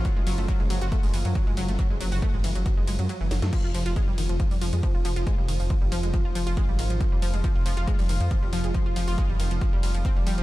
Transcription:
<<
  \new Staff \with { instrumentName = "Synth drone" } { \time 4/4 \key f \minor \tempo 4 = 138 <f f'>1~ | <f f'>1 | <f f'>1~ | <f f'>1~ |
<f f'>1~ | <f f'>1 | }
  \new Staff \with { instrumentName = "Synth arpeggio sound" } { \clef bass \time 4/4 \key f \minor ges16 aes16 ges16 a16 ges16 aes16 ges16 ges'16 a16 aes16 e16 ges16 ges16 aes16 ges16 a16 | ges16 aes16 ges16 ges'16 a16 aes16 e16 ges16 ges16 aes16 aes16 ges16 ges16 e16 ges16 a16 | f16 f'16 f16 f'16 aes16 g16 ees16 f16 f16 g16 f16 aes16 f16 f'16 f16 f'16 | aes16 g16 ees16 f16 f16 g16 f16 aes16 f16 f'16 f16 f'16 aes16 g16 ees16 f16 |
f16 g16 f16 aes16 f16 f'16 f16 f'16 aes16 g16 ees16 f16 f16 g16 f16 aes16 | f16 f'16 f16 f'16 aes16 g16 ees16 f16 f16 g16 g16 f16 c'16 g16 g16 f16 | }
  \new Staff \with { instrumentName = "Detuned saw bass" } { \clef bass \time 4/4 \key f \minor r16 ges,,16 ges,,16 ges,,16 r16 ges,,16 ges,,16 ges,,16 r16 ges,,16 ges,,16 ges,16 r16 ges,,16 ges,,16 ges,,16 | r16 ges,,16 ges,,16 ges,,16 r16 aes,,16 ges,,16 ges,,16 r16 ges,,16 ges,,16 ges,16 r16 ges,,16 ges,,16 ges,16 | r16 f,,16 f,,16 f,,16 r16 f,,16 f,,16 f,,16 r16 f,,16 f,,16 f,16 r16 f,,16 f,,16 f,,16 | r16 f,,16 f,,16 f,,16 r16 g,,16 f,,16 f,,16 r16 f,,16 f,,16 f,,16 r16 aes,,16 aes,,16 aes,,16 |
r16 f,,16 f,,16 f,,16 r16 f,,16 f,,16 f,,16 r16 f,,16 f,,16 f,16 r16 f,,16 f,,16 f,,16 | r16 f,,16 f,,16 f,,16 r16 g,,16 f,,16 f,,16 r16 f,,16 f,,16 f,,16 r16 f,,16 f,,16 f,,16 | }
  \new DrumStaff \with { instrumentName = "Drums" } \drummode { \time 4/4 <hh bd>8 <hho cymr>16 hh16 <hh bd>8 <hho cymr>16 hh16 <hh bd>16 hho16 <hho cymr>16 hh16 <hh bd>8 <hho cymr>16 hh16 | <hh bd>8 <hho cymr>16 hho16 <hh bd>8 <hho cymr>16 hh16 <hh bd>8 <hho cymr>16 hh16 hh8 <hho cymr sn>16 <hh sn>16 | <cymc hh bd>8 <hho cymr>16 hh16 <hh bd>8 <hho cymr>16 hh16 <hh bd>16 hho16 <hho cymr>16 hh16 <hh bd>8 <hho cymr>16 hh16 | <hh bd>8 <hho cymr>16 hho16 <hh bd>8 <hho cymr>16 hh16 <hh bd>8 <hho cymr>16 hh16 <hh bd>8 <hho cymr>16 hh16 |
<hh bd>8 <hho cymr>16 hh16 <hh bd>8 <hho cymr>16 hh16 <hh bd>16 hho16 <hho cymr>16 hh16 <hh bd>8 <hho cymr>16 hh16 | <hh bd>8 <hho cymr>16 hho16 <hh bd>8 <hho cymr>16 hh16 <hh bd>8 <hho cymr>16 hh16 <hh bd>8 <hho cymr>16 hh16 | }
>>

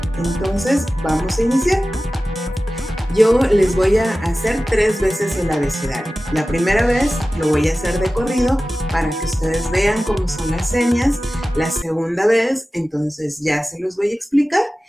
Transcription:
<<
  \new Staff \with { instrumentName = "Synth drone" } { \time 4/4 \tempo 4 = 142 <b b'>1~ | <b b'>1 | gis'1~ | gis'1 |
<b b'>1~ | <b b'>1~ | <b b'>1 | }
  \new Staff \with { instrumentName = "Acid bass" } { \clef bass \time 4/4 e16 e16 f'16 e16 e'16 e16 f16 gis16 e16 e16 f'16 e16 e'16 e16 e16 f'16 | e16 e16 f'16 e16 e'16 e16 f16 gis16 e16 e16 f'16 e16 e'16 e16 e16 f'16 | e16 e16 f'16 e16 e'16 e16 f16 gis16 e16 e16 f'16 e16 e'16 e16 e16 f'16 | e16 e16 f'16 e16 e'16 e16 f16 gis16 e16 e16 gis16 f16 e16 f16 f16 f16 |
e16 d16 f'16 e16 e16 gis16 e'16 f'16 e16 f16 f'16 e16 e16 d16 f16 f'16 | e16 d16 f'16 e16 r16 gis16 e'16 f'16 e16 f16 f'16 e16 e16 d16 f16 f'16 | e16 d16 f'16 e16 r16 gis16 e'16 f'16 e16 f16 f'16 e16 e16 d16 f16 f'16 | }
  \new Staff \with { instrumentName = "Analog synth bass" } { \clef bass \time 4/4 r8 e,,16 e,,16 r16 e,16 r16 e,16 r8 e,,16 e,,16 r16 d,,16 r16 e,,16 | r8 b,,16 e,,16 r16 e,,16 r16 e,,16 r8 e,,16 e,,16 r16 e,,16 r16 e,,16 | r8 e,,16 e,,16 r16 e,16 r16 e,16 r8 e,,16 e,,16 r16 d,,16 r16 e,,16 | r8 b,,16 e,,16 r16 e,,16 r16 e,,16 r8 e,,16 e,,16 r16 d,,16 r16 d,,16 |
r8 e,,16 e,,16 r16 e,16 r16 e,16 r8 e,,16 e,,16 r16 d,,16 r16 e,,16 | r8 b,,16 e,,16 r16 e,,16 r16 e,,16 r8 e,,16 e,,16 r16 d,,16 r16 d,,16 | r8 e,,16 e,,16 r16 e,16 r16 e,16 r8 e,,16 e,,16 r16 d,,16 r16 e,,16 | }
  \new DrumStaff \with { instrumentName = "Drums" } \drummode { \time 4/4 <hh bd>16 <hh ss>16 hho16 hh16 <hc hh bd ss>16 hh16 <hho ss>16 hh16 <hh bd ss>16 hh16 hho16 <hh ss>16 <hc hh bd>16 <hh ss>16 hho16 <hh ss>16 | <hh bd>16 hh16 <hho ss>16 hh16 <hc hh bd ss>16 hh16 hho16 hh16 <hh bd>16 <hh ss>16 hho16 <hc hh ss>16 <hc hh bd>16 <hh ss>16 hho16 hh16 | <hh bd ss>16 hh16 <hho ss>16 hh16 <hc hh bd ss>16 hh16 hho16 <hh ss>16 <hh bd>16 <hh ss>16 hho16 <hh ss>16 <hc hh bd>16 hh16 <hho ss>16 hh16 | <hh ss>16 hh16 <hho ss>16 hh16 <hc hh>16 <hh ss>16 hho16 <hh ss>16 hh16 <hh ss>16 hho16 <hc hh>16 <hc hh ss>16 hh16 <hho ss>16 hh16 |
<cymc hh bd>16 hh16 hho16 <hh ss>16 <hc hh bd>16 hh16 <hho ss>16 hh16 <hh bd>16 hh16 <hho ss>16 hh16 <hc hh bd>16 hh16 <hho ss>16 hh16 | <hh bd>16 <hh ss>16 hho16 hh16 <hc hh bd>16 <hh ss>16 hho16 hh16 <hh bd>16 <hh ss>16 hho16 <hc hh>16 <hc hh bd ss>16 hh16 hho16 hh16 | <hh bd ss>16 hh16 hho16 hh16 <hc hh bd ss>16 hh16 hho16 <hh ss>16 <hh bd>16 hh16 hho16 <hh ss>16 <hc hh bd>16 hh16 hho16 <hh ss>16 | }
>>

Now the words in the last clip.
Entonces, vamos a iniciar. Yo les voy a hacer tres veces el abecedario. La primera vez lo voy a hacer de corrido para que ustedes vean cómo son las señas. La segunda vez, entonces ya se los voy a explicar.